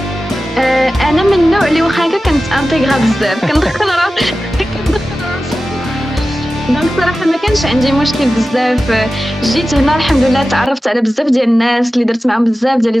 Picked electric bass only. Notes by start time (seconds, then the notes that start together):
Already playing: G1
0.30 A#1
0.95 D1
1.61 F1
1.93 muted picked electric bass stroke
2.25 E1
2.91 C2
4.21 A#1
4.54 D1
5.19 F1
5.85 D1
6.17 D1
6.83 F1
7.16 muted picked electric bass stroke
7.48 E1
8.13 C2
8.79 G1
9.44 D1
9.76 E1
10.09 G1